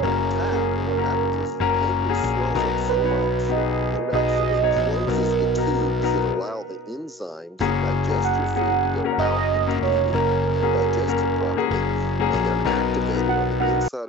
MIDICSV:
0, 0, Header, 1, 4, 480
1, 0, Start_track
1, 0, Key_signature, 6, "major"
1, 0, Tempo, 631579
1, 19, Time_signature, 4, 2, 24, 8
1, 10550, End_track
2, 0, Start_track
2, 0, Title_t, "Soft synth lead"
2, 0, Program_c, 0, 80
2, 21, Note_on_c, 0, 70, 85
2, 256, Note_off_c, 0, 70, 0
2, 261, Note_on_c, 0, 70, 85
2, 1669, Note_off_c, 0, 70, 0
2, 2195, Note_on_c, 0, 71, 92
2, 2637, Note_off_c, 0, 71, 0
2, 2668, Note_on_c, 0, 75, 94
2, 3113, Note_off_c, 0, 75, 0
2, 3151, Note_on_c, 0, 75, 100
2, 3863, Note_on_c, 0, 70, 86
2, 3875, Note_off_c, 0, 75, 0
2, 5300, Note_off_c, 0, 70, 0
2, 6263, Note_on_c, 0, 78, 104
2, 6483, Note_off_c, 0, 78, 0
2, 6503, Note_on_c, 0, 78, 99
2, 6949, Note_off_c, 0, 78, 0
2, 6986, Note_on_c, 0, 75, 94
2, 7431, Note_off_c, 0, 75, 0
2, 7469, Note_on_c, 0, 73, 89
2, 7709, Note_on_c, 0, 70, 90
2, 7720, Note_off_c, 0, 73, 0
2, 7943, Note_off_c, 0, 70, 0
2, 7947, Note_on_c, 0, 70, 88
2, 9350, Note_off_c, 0, 70, 0
2, 10099, Note_on_c, 0, 78, 102
2, 10205, Note_off_c, 0, 78, 0
2, 10334, Note_on_c, 0, 78, 105
2, 10550, Note_off_c, 0, 78, 0
2, 10550, End_track
3, 0, Start_track
3, 0, Title_t, "Grand piano"
3, 0, Program_c, 1, 0
3, 0, Control_c, 1, 64, 127
3, 0, Note_on_c, 1, 58, 64
3, 0, Note_on_c, 1, 61, 57
3, 0, Note_on_c, 1, 66, 56
3, 0, Note_on_c, 1, 68, 69
3, 0, Note_on_c, 1, 70, 67
3, 22, Note_off_c, 1, 58, 0
3, 22, Note_on_c, 1, 58, 59
3, 27, Note_off_c, 1, 61, 0
3, 27, Note_off_c, 1, 66, 0
3, 27, Note_on_c, 1, 61, 55
3, 27, Note_on_c, 1, 66, 51
3, 28, Note_on_c, 1, 49, 50
3, 32, Note_off_c, 1, 70, 0
3, 32, Note_on_c, 1, 70, 67
3, 359, Note_off_c, 1, 58, 0
3, 362, Note_off_c, 1, 61, 0
3, 362, Note_off_c, 1, 66, 0
3, 365, Note_off_c, 1, 70, 0
3, 397, Note_on_c, 1, 58, 58
3, 400, Note_on_c, 1, 61, 52
3, 403, Note_on_c, 1, 66, 52
3, 407, Note_off_c, 1, 68, 0
3, 407, Note_on_c, 1, 68, 63
3, 713, Note_off_c, 1, 49, 0
3, 713, Note_off_c, 1, 58, 0
3, 715, Note_off_c, 1, 61, 0
3, 716, Note_off_c, 1, 66, 0
3, 718, Note_off_c, 1, 68, 0
3, 740, Note_on_c, 1, 58, 56
3, 740, Note_on_c, 1, 61, 54
3, 747, Note_on_c, 1, 66, 56
3, 749, Note_on_c, 1, 70, 67
3, 1182, Note_off_c, 1, 58, 0
3, 1182, Note_off_c, 1, 61, 0
3, 1186, Note_off_c, 1, 66, 0
3, 1187, Note_off_c, 1, 70, 0
3, 1216, Note_on_c, 1, 58, 77
3, 1217, Note_on_c, 1, 61, 71
3, 1222, Note_on_c, 1, 66, 72
3, 1225, Note_on_c, 1, 70, 90
3, 1556, Note_off_c, 1, 58, 0
3, 1557, Note_off_c, 1, 61, 0
3, 1559, Note_off_c, 1, 66, 0
3, 1561, Note_off_c, 1, 70, 0
3, 1588, Note_on_c, 1, 58, 70
3, 1591, Note_on_c, 1, 66, 67
3, 1592, Note_on_c, 1, 61, 69
3, 1596, Note_on_c, 1, 68, 77
3, 1909, Note_off_c, 1, 58, 0
3, 1910, Note_off_c, 1, 61, 0
3, 1910, Note_off_c, 1, 66, 0
3, 1913, Note_off_c, 1, 68, 0
3, 1933, Note_on_c, 1, 59, 77
3, 1936, Note_on_c, 1, 63, 69
3, 1940, Note_on_c, 1, 54, 66
3, 1941, Note_on_c, 1, 47, 67
3, 1944, Note_on_c, 1, 66, 71
3, 1946, Note_on_c, 1, 70, 82
3, 1947, Control_c, 1, 64, 0
3, 2066, Control_c, 1, 64, 127
3, 2275, Note_off_c, 1, 59, 0
3, 2277, Note_off_c, 1, 63, 0
3, 2281, Note_off_c, 1, 66, 0
3, 2281, Note_off_c, 1, 70, 0
3, 2310, Note_on_c, 1, 59, 62
3, 2314, Note_on_c, 1, 63, 51
3, 2316, Note_on_c, 1, 66, 53
3, 2320, Note_on_c, 1, 73, 63
3, 2629, Note_off_c, 1, 54, 0
3, 2630, Note_off_c, 1, 47, 0
3, 2630, Note_off_c, 1, 59, 0
3, 2631, Note_off_c, 1, 63, 0
3, 2632, Note_off_c, 1, 66, 0
3, 2634, Note_off_c, 1, 73, 0
3, 2652, Note_on_c, 1, 59, 61
3, 2657, Note_on_c, 1, 63, 56
3, 2662, Note_on_c, 1, 66, 55
3, 2666, Note_on_c, 1, 67, 55
3, 2715, Note_on_c, 1, 68, 67
3, 2718, Note_off_c, 1, 67, 0
3, 3098, Note_off_c, 1, 59, 0
3, 3100, Note_off_c, 1, 63, 0
3, 3103, Note_off_c, 1, 66, 0
3, 3130, Note_off_c, 1, 68, 0
3, 3136, Note_on_c, 1, 59, 65
3, 3139, Note_on_c, 1, 63, 59
3, 3144, Note_on_c, 1, 66, 54
3, 3147, Note_on_c, 1, 68, 71
3, 3476, Note_off_c, 1, 59, 0
3, 3478, Note_off_c, 1, 63, 0
3, 3480, Note_off_c, 1, 66, 0
3, 3482, Note_off_c, 1, 68, 0
3, 3512, Note_on_c, 1, 59, 58
3, 3517, Note_on_c, 1, 63, 61
3, 3520, Note_on_c, 1, 66, 57
3, 3523, Note_on_c, 1, 73, 69
3, 3830, Note_off_c, 1, 59, 0
3, 3832, Note_off_c, 1, 63, 0
3, 3834, Note_off_c, 1, 66, 0
3, 3836, Note_off_c, 1, 73, 0
3, 3856, Note_on_c, 1, 59, 63
3, 3861, Note_on_c, 1, 63, 55
3, 3862, Note_on_c, 1, 47, 56
3, 3863, Note_on_c, 1, 54, 54
3, 3864, Note_on_c, 1, 66, 52
3, 3868, Note_on_c, 1, 70, 71
3, 4196, Note_off_c, 1, 59, 0
3, 4198, Note_off_c, 1, 63, 0
3, 4200, Note_off_c, 1, 66, 0
3, 4202, Note_off_c, 1, 70, 0
3, 4232, Note_on_c, 1, 59, 55
3, 4234, Note_on_c, 1, 63, 51
3, 4239, Note_on_c, 1, 66, 51
3, 4242, Note_on_c, 1, 70, 63
3, 4550, Note_off_c, 1, 47, 0
3, 4550, Note_off_c, 1, 54, 0
3, 4550, Note_off_c, 1, 59, 0
3, 4551, Note_off_c, 1, 63, 0
3, 4554, Note_off_c, 1, 66, 0
3, 4555, Note_off_c, 1, 70, 0
3, 4583, Note_on_c, 1, 59, 70
3, 4585, Note_on_c, 1, 63, 63
3, 4589, Note_on_c, 1, 66, 67
3, 4592, Note_on_c, 1, 70, 78
3, 4821, Note_off_c, 1, 59, 0
3, 4821, Note_off_c, 1, 63, 0
3, 4823, Note_off_c, 1, 66, 0
3, 4825, Note_off_c, 1, 70, 0
3, 4829, Control_c, 1, 64, 0
3, 5779, Note_on_c, 1, 58, 74
3, 5784, Note_on_c, 1, 49, 63
3, 5784, Note_on_c, 1, 61, 73
3, 5786, Note_on_c, 1, 66, 70
3, 5790, Note_on_c, 1, 68, 80
3, 5913, Control_c, 1, 64, 127
3, 6117, Note_off_c, 1, 58, 0
3, 6119, Note_off_c, 1, 61, 0
3, 6120, Note_off_c, 1, 66, 0
3, 6122, Note_off_c, 1, 68, 0
3, 6153, Note_on_c, 1, 58, 59
3, 6158, Note_on_c, 1, 61, 54
3, 6162, Note_on_c, 1, 66, 51
3, 6165, Note_on_c, 1, 68, 62
3, 6470, Note_off_c, 1, 49, 0
3, 6470, Note_off_c, 1, 58, 0
3, 6472, Note_off_c, 1, 61, 0
3, 6474, Note_off_c, 1, 66, 0
3, 6476, Note_off_c, 1, 68, 0
3, 6502, Note_on_c, 1, 58, 60
3, 6505, Note_on_c, 1, 61, 54
3, 6507, Note_on_c, 1, 66, 59
3, 6513, Note_on_c, 1, 68, 69
3, 6839, Note_off_c, 1, 58, 0
3, 6840, Note_off_c, 1, 61, 0
3, 6841, Note_off_c, 1, 66, 0
3, 6844, Note_off_c, 1, 68, 0
3, 6872, Note_on_c, 1, 58, 58
3, 6873, Note_on_c, 1, 61, 62
3, 6877, Note_on_c, 1, 66, 57
3, 6881, Note_on_c, 1, 70, 74
3, 7304, Note_off_c, 1, 58, 0
3, 7305, Note_off_c, 1, 61, 0
3, 7307, Note_off_c, 1, 66, 0
3, 7309, Note_off_c, 1, 70, 0
3, 7352, Note_on_c, 1, 58, 68
3, 7355, Note_on_c, 1, 61, 61
3, 7360, Note_on_c, 1, 66, 59
3, 7364, Note_on_c, 1, 70, 73
3, 7669, Note_off_c, 1, 58, 0
3, 7671, Note_off_c, 1, 61, 0
3, 7673, Note_off_c, 1, 66, 0
3, 7675, Note_off_c, 1, 70, 0
3, 7697, Note_on_c, 1, 58, 68
3, 7703, Note_on_c, 1, 61, 61
3, 7705, Note_on_c, 1, 66, 63
3, 7706, Note_on_c, 1, 49, 57
3, 7709, Note_on_c, 1, 70, 72
3, 8035, Note_off_c, 1, 58, 0
3, 8038, Note_off_c, 1, 61, 0
3, 8039, Note_off_c, 1, 66, 0
3, 8041, Note_off_c, 1, 70, 0
3, 8071, Note_on_c, 1, 58, 59
3, 8073, Note_on_c, 1, 61, 59
3, 8079, Note_on_c, 1, 66, 60
3, 8082, Note_on_c, 1, 68, 65
3, 8388, Note_off_c, 1, 58, 0
3, 8389, Note_off_c, 1, 61, 0
3, 8390, Note_off_c, 1, 49, 0
3, 8393, Note_off_c, 1, 66, 0
3, 8394, Note_off_c, 1, 68, 0
3, 8418, Note_on_c, 1, 58, 68
3, 8423, Note_on_c, 1, 61, 58
3, 8426, Note_on_c, 1, 66, 60
3, 8430, Note_on_c, 1, 70, 76
3, 8756, Note_off_c, 1, 58, 0
3, 8758, Note_off_c, 1, 61, 0
3, 8760, Note_off_c, 1, 66, 0
3, 8762, Note_off_c, 1, 70, 0
3, 8790, Note_on_c, 1, 58, 72
3, 8793, Note_on_c, 1, 61, 69
3, 8797, Note_on_c, 1, 66, 72
3, 8801, Note_on_c, 1, 68, 87
3, 9222, Note_off_c, 1, 58, 0
3, 9224, Note_off_c, 1, 61, 0
3, 9226, Note_off_c, 1, 66, 0
3, 9228, Note_off_c, 1, 68, 0
3, 9269, Note_on_c, 1, 58, 81
3, 9270, Note_on_c, 1, 61, 70
3, 9277, Note_on_c, 1, 66, 72
3, 9282, Note_on_c, 1, 68, 83
3, 9587, Note_off_c, 1, 58, 0
3, 9587, Note_off_c, 1, 61, 0
3, 9591, Note_off_c, 1, 66, 0
3, 9593, Note_off_c, 1, 68, 0
3, 9614, Note_on_c, 1, 59, 75
3, 9617, Note_on_c, 1, 47, 71
3, 9617, Note_on_c, 1, 63, 77
3, 9620, Note_on_c, 1, 54, 72
3, 9621, Note_on_c, 1, 66, 73
3, 9624, Note_on_c, 1, 70, 93
3, 9625, Control_c, 1, 64, 0
3, 9744, Control_c, 1, 64, 127
3, 9953, Note_off_c, 1, 59, 0
3, 9955, Note_off_c, 1, 63, 0
3, 9957, Note_off_c, 1, 66, 0
3, 9958, Note_off_c, 1, 70, 0
3, 9990, Note_on_c, 1, 59, 67
3, 9992, Note_on_c, 1, 63, 57
3, 9998, Note_on_c, 1, 66, 57
3, 10000, Note_on_c, 1, 70, 64
3, 10305, Note_off_c, 1, 47, 0
3, 10307, Note_off_c, 1, 54, 0
3, 10307, Note_off_c, 1, 59, 0
3, 10308, Note_off_c, 1, 63, 0
3, 10311, Note_off_c, 1, 66, 0
3, 10312, Note_off_c, 1, 70, 0
3, 10335, Note_on_c, 1, 59, 64
3, 10339, Note_on_c, 1, 63, 59
3, 10341, Note_on_c, 1, 66, 60
3, 10348, Note_on_c, 1, 70, 75
3, 10550, Note_off_c, 1, 59, 0
3, 10550, Note_off_c, 1, 63, 0
3, 10550, Note_off_c, 1, 66, 0
3, 10550, Note_off_c, 1, 70, 0
3, 10550, End_track
4, 0, Start_track
4, 0, Title_t, "Picked electric bass"
4, 0, Program_c, 2, 34
4, 18, Note_on_c, 2, 30, 88
4, 1082, Note_off_c, 2, 30, 0
4, 1216, Note_on_c, 2, 30, 80
4, 1667, Note_off_c, 2, 30, 0
4, 1699, Note_on_c, 2, 34, 70
4, 1922, Note_off_c, 2, 34, 0
4, 1935, Note_on_c, 2, 35, 93
4, 3001, Note_off_c, 2, 35, 0
4, 3136, Note_on_c, 2, 35, 77
4, 3587, Note_off_c, 2, 35, 0
4, 3615, Note_on_c, 2, 34, 77
4, 3840, Note_off_c, 2, 34, 0
4, 3856, Note_on_c, 2, 35, 92
4, 4786, Note_off_c, 2, 35, 0
4, 5778, Note_on_c, 2, 30, 92
4, 6841, Note_off_c, 2, 30, 0
4, 6976, Note_on_c, 2, 30, 79
4, 7426, Note_off_c, 2, 30, 0
4, 7455, Note_on_c, 2, 29, 77
4, 7679, Note_off_c, 2, 29, 0
4, 7698, Note_on_c, 2, 30, 90
4, 8760, Note_off_c, 2, 30, 0
4, 8895, Note_on_c, 2, 30, 85
4, 9344, Note_off_c, 2, 30, 0
4, 9374, Note_on_c, 2, 34, 87
4, 9598, Note_off_c, 2, 34, 0
4, 9611, Note_on_c, 2, 35, 102
4, 10550, Note_off_c, 2, 35, 0
4, 10550, End_track
0, 0, End_of_file